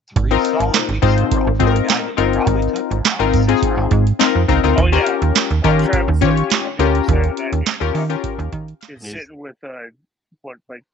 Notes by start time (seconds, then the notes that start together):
0.16 G#1, kick, closed hi-hat
0.31 C4 D#4 F4 A#4, closed hi-hat
0.45 closed hi-hat
0.60 G#1, closed hi-hat
0.74 snare, clap, closed hi-hat
0.89 G#1, closed hi-hat
1.02 G#2 C4 D#4 F4 C5, kick, closed hi-hat
1.18 closed hi-hat
1.31 kick, closed hi-hat
1.47 G#1
1.60 G#2 C4 D#4 F4 G#4, kick, closed hi-hat
1.67 A#4
1.76 closed hi-hat
1.89 snare, clap, closed hi-hat
2.17 G1 C4 D#4 F4 A#4, closed hi-hat
2.33 closed hi-hat
2.47 G#1, kick, closed hi-hat
2.62 closed hi-hat
2.76 closed hi-hat
2.91 G#1, closed hi-hat
3.05 snare, clap, closed hi-hat
3.19 G#1 C4 D#4 F4 A#4, closed hi-hat
3.34 G#2, kick, closed hi-hat
3.48 C4 D#4 F4 G#4, closed hi-hat
3.62 kick, closed hi-hat
3.77 G#1
3.91 G#2, kick, closed hi-hat
4.07 closed hi-hat
4.19 C4 D#4 F4 A#4, snare, clap, closed hi-hat
4.35 F2
4.48 C#2 C4 D#4 F4 A#4, kick, closed hi-hat
4.63 D2 C4 D#4 F4 A#4, closed hi-hat
4.78 D#2, kick, closed hi-hat
4.92 C#4 F4 G4 A#4, closed hi-hat
5.06 closed hi-hat
5.22 D#2, closed hi-hat
5.35 snare, clap, closed hi-hat
5.51 D#2, closed hi-hat
5.64 D#3 C#4 F4 G4 A#4, kick, closed hi-hat
5.79 closed hi-hat
5.93 kick, closed hi-hat
6.08 D#2
6.21 D#3 C#4 F4 G4 C#5, kick, closed hi-hat
6.37 closed hi-hat
6.50 snare, clap, closed hi-hat
6.79 D2 C#4 F4 G4 A#4, closed hi-hat
6.95 closed hi-hat
7.08 D#2, kick, closed hi-hat
7.24 closed hi-hat
7.37 closed hi-hat
7.53 D#2, closed hi-hat
7.66 snare, clap, closed hi-hat
7.80 D#2 C#4 F4 G4 A#4, closed hi-hat
7.95 D#3, open hi-hat
8.09 C#4 F4 G4 A#4, closed hi-hat
8.24 kick, closed hi-hat
8.39 D#2, closed hi-hat
8.52 D#3, kick, closed hi-hat
8.68 closed hi-hat
8.81 F5, snare, clap, closed hi-hat
8.96 A#2 D#5, closed hi-hat
9.10 C#2 C#5, kick, open hi-hat
9.25 D2 A#4, closed hi-hat